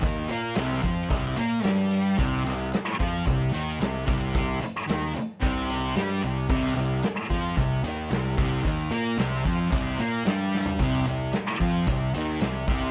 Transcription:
<<
  \new Staff \with { instrumentName = "Distorted electric guitar" } { \clef bass \time 4/4 \key c \minor \tempo 4 = 112 ees8 bes8 c8 f8 c8 bes8 g4 | c8 c8 r8 f8 c8 ees8 c8 c8~ | c8 r8 ees8 r8 c4 g8 c8 | c8 c8 r8 f8 c8 ees8 c8 c8 |
ees8 bes8 c8 f8 c8 bes8 g4 | c8 c8 r8 f8 c8 ees8 c8 c8 | }
  \new Staff \with { instrumentName = "Picked electric bass" } { \clef bass \time 4/4 \key c \minor ees,8 bes,8 c,8 f,8 c,8 bes,8 g,4 | c,8 c,8 r8 f,8 c,8 ees,8 c,8 c,8~ | c,8 r8 ees,8 r8 c,4 g,8 c,8 | c,8 c,8 r8 f,8 c,8 ees,8 c,8 c,8 |
ees,8 bes,8 c,8 f,8 c,8 bes,8 g,4 | c,8 c,8 r8 f,8 c,8 ees,8 c,8 c,8 | }
  \new DrumStaff \with { instrumentName = "Drums" } \drummode { \time 4/4 <hh bd>8 hh8 <hh sn>8 <hh bd>8 <hh bd>8 hh8 <hh sn>8 hh8 | <hh bd>8 hh8 <hh sn>8 <hh bd>8 <hh bd>8 hh8 <hh sn>8 <hh bd>8 | <hh bd>8 hh8 <hh sn>8 hh8 <hh bd>8 hh8 <hh sn>8 hh8 | <hh bd>8 hh8 <hh sn>8 <hh bd>8 <hh bd>8 hh8 <hh sn>8 <hh bd>8 |
<hh bd>8 hh8 <hh sn>8 <hh bd>8 <hh bd>8 hh8 <hh sn>8 sn16 tomfh16 | <hh bd>8 hh8 <hh sn>8 <hh bd>8 <hh bd>8 hh8 <hh sn>8 <hh bd>8 | }
>>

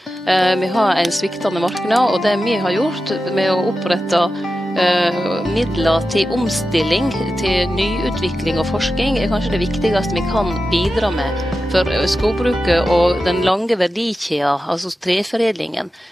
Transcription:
<<
  \new Staff \with { instrumentName = "Electric slide guitar" } { \time 4/4 \key c \major \tempo 4 = 89 r1 | r1 | r1 | r1 |
b'4. g'8 g'8 b'8 a'4 | }
  \new Staff \with { instrumentName = "Clean electric guitar" } { \time 4/4 \key c \major d'8 c'8 c'8 d'8 d'8 g'8 f'8 e'8 | d'8 c'8 c'8 d'8 d'8 g'8 f'8 e'8 | d'8 c'8 c'8 d'8 e'8 a'8 g'8 e'8 | d'8 c'8 c'8 d'8 d'8 g'8 f'8 e'8 |
d'8 c'8 c'8 d'8 d'8 g'8 f'8 e'8 | }
  \new Staff \with { instrumentName = "Ambient pad" } { \time 4/4 \key c \major << { <c' d' g'>1~ | <c' d' g'>1 | <a g'>1 | <a d'>1 |
<g d' g'>1 | } \\ { <d g>1~ | <d g>1~ | <d g>1 | <d f>1 |
<d c'>1 | } >> }
  \new Staff \with { instrumentName = "Analog synth bass" } { \clef bass \time 4/4 \key c \major r1 | r1 | a,,4 a,,4. c,8 g,,8 g,,8 | f,,4 f,,4. a,,8 e,,8 b,,8 |
c,2~ c,8 c,4 b,,8 | }
  \new DrumStaff \with { instrumentName = "Drums" } \drummode { \time 4/4 r4 r4 r4 r4 | r4 r4 r4 r4 | r4 r4 r4 r4 | r4 r4 r4 r4 |
<cymc bd tomfh>4 sn8 tomfh8 bd8. tomfh16 sn8 tomfh8 | }
>>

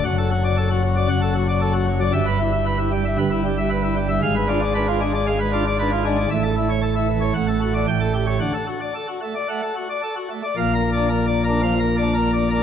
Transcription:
<<
  \new Staff \with { instrumentName = "Pipe organ" } { \time 4/4 \key d \major \tempo 4 = 115 << { fis''16 r2. r8. | e''16 r2. r8. | eis''16 r2. r8. | e''16 r4. r16 fis''16 r8. g''16 r8. |
fis''16 r2. r8. | \key bes \major f''8 r2. r8 | } \\ { r16 a'16 fis'16 d''16 a'16 fis'16 fis16 d''16 fis''16 a'16 fis'16 d''16 a'16 fis'16 fis16 d''16 | r16 b'16 e'16 e''16 b'16 e'16 g16 e''16 b'16 e'16 g16 e''16 b'16 e'16 g16 e''16 | r16 b'16 eis'16 d''16 b'16 eis'16 gis16 d''16 eis''16 b'16 eis'16 d''16 b'16 eis'16 gis16 d''16 | r16 a'16 e'16 cis''16 a'16 e'16 e16 cis''16 r16 a'16 fis'16 d''16 r16 a'16 g'16 cis''16 |
r16 a'16 fis'16 d''16 a'16 fis'16 a16 d''16 fis''16 a'16 fis'16 d''16 a'16 fis'16 a16 d''16 | \tuplet 3/2 { r8 bes'8 d''8 bes'8 d''8 bes'8 f''8 bes'8 d''8 bes'8 d''8 bes'8 } | } >> }
  \new Staff \with { instrumentName = "Pipe organ" } { \clef bass \time 4/4 \key d \major << { fis,2 fis,2 | g,2 g,2 | gis,8 d'16 r16 d'16 r16 d'16 r16 gis16 r16 d'16 r16 d'16 r16 d'16 r16 | a,2 a,4 a,4 |
d16 r4. r16 a16 r4. r16 | \key bes \major bes,8. d'16 r8. d'16 f16 r8 d'16 r8. d'16 | } \\ { fis,,2 fis,,2 | g,,2 g,,2 | gis,,1 | a,,2 a,,4 a,,4 |
d,16 r2. r8. | bes,,1 | } >> }
>>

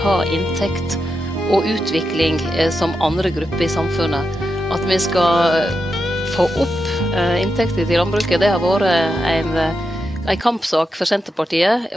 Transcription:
<<
  \new Staff \with { instrumentName = "String section" } { \time 4/4 \key g \phrygian \tempo 4 = 69 << { <aes ees'' c'''>1 | <g' d'' g''>1 | <aes ees'' c'''>1 | } \\ { f''1~ | f''1 | bes''1 | } >> }
  \new Staff \with { instrumentName = "Alto saxophone" } { \time 4/4 \key g \phrygian bes'4~ bes'16 r16 aes'8 g'8. f'8. r8 | g'4 g'4 b'8. b'8. bes'8~ | bes'4~ bes'16 r16 aes'8 g'8. f'8. r8 | }
  \new Staff \with { instrumentName = "Steel-string acoustic guitar" } { \time 4/4 \key g \phrygian f8 c'8 <c' ees'>8 ees'8 c'2 | g,8 b8 <b d' g'>8 d'8 f2 | aes8 c'8 <c' ees' bes'>8 ees'8 c'2 | }
  \new Staff \with { instrumentName = "Tine electric piano" } { \time 4/4 \key g \phrygian <aes ees' f'>4. <aes ees' aes'>16 <aes ees' f'>2 r16 | <g, g b f'>4. <g b f'>16 <g b f'>2 r16 | <aes, aes bes c'>4. <aes bes c'>16 <aes bes ees'>2 r16 | }
  \new Staff \with { instrumentName = "Fingered electric bass" } { \clef bass \time 4/4 \key g \phrygian f,,8. f,,4.~ f,,16 f,,4 d,8 | g,,8. g,,16 g,,4. g,,4 ees,8 | aes,,8. aes,,4.~ aes,,16 aes,,4 d,8 | }
>>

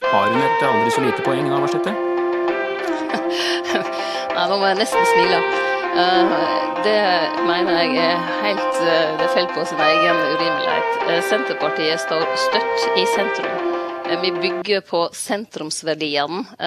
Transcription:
<<
  \new Staff \with { instrumentName = "Horsehead fiddle" } { \time 4/4 \tempo 4 = 99 c''8 bes'4 g'8 f'4 f'4 | g'8 ees'8 f'4. r4. | bes'8 g'4 f'8 ees'4 ees'4 | f'8 c'8 ees'4. r4. |
ees''8 c''4 bes'8 g'4 g'4 | c''8 bes'4 g'8 f'4 f'4 | }
  \new Staff \with { instrumentName = "Pipa" } { \clef bass \time 4/4 <c g>8 <c g>8 <c g>8 <c g>8 <c g>16 <c g>16 <c g>16 <c g>16 <c g>8 <c g>16 <c g>16 | <c g>8 <c g>8 <c g>8 <c g>8 <c g>16 <c g>16 <c g>16 <c g>16 <c g>8 <c g>16 <c g>16 | <f c'>8 <f c'>8 <f c'>8 <f c'>8 <f c'>16 <f c'>16 <f c'>16 <f c'>16 <f c'>8 <f c'>16 <f c'>16 | <f c'>8 <f c'>8 <f c'>8 <f c'>8 <f c'>16 <f c'>16 <f c'>16 <f c'>16 <f c'>8 <f c'>16 <f c'>16 |
<c g>8 <c g>8 <c g>8 <c g>8 <c g>16 <c g>16 <c g>16 <c g>16 <c g>8 <c g>16 <c g>16 | <c g>8 <c g>8 <c g>8 <c g>8 <c g>16 <c g>16 <c g>16 <c g>16 <c g>8 <c g>16 <c g>16 | }
>>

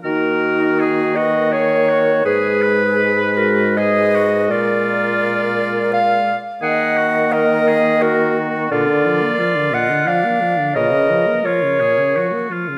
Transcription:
<<
  \new Staff \with { instrumentName = "Clarinet" } { \time 3/4 \key ees \minor \tempo 4 = 86 ges'4. ees''8 des''4 | ces''4. bes'8 ees''4 | d''2 f''8 r8 | ges''4 ees''4 bes'8 r8 |
d''4. ges''8 f''4 | ees''4 des''4. r8 | }
  \new Staff \with { instrumentName = "Flute" } { \time 3/4 \key ees \minor ees'4. ces''8 bes'4 | aes'4. ges'8 ces''4 | bes'2 d''8 r8 | ees''4 bes'4 ges'8 r8 |
bes'4. ees''8 d''4 | ces''4 bes'4. r8 | }
  \new Staff \with { instrumentName = "Oboe" } { \time 3/4 \key ees \minor bes'4 aes'8 ges'8 aes'8 ges'8 | aes'8 ces''4. aes'8 ges'8 | f'2~ f'8 r8 | aes'8 ges'8 bes'8 aes'8 ges'4 |
f'4 f'4 d'4 | bes'4 f'8 aes'8 ges'8 f'8 | }
  \new Staff \with { instrumentName = "French horn" } { \clef bass \time 3/4 \key ees \minor bes2. | aes2.~ | aes2~ aes8 r8 | bes2. |
bes,16 d16 f16 bes16 f16 d16 bes,16 d16 f16 bes16 f16 d16 | bes,16 des16 f16 bes16 f16 des16 bes,16 des16 f16 bes16 f16 des16 | }
  \new Staff \with { instrumentName = "Bassoon" } { \clef bass \time 3/4 \key ees \minor ees2. | aes,2. | bes,2~ bes,8 r8 | ees2. |
d4 r2 | des4 r2 | }
>>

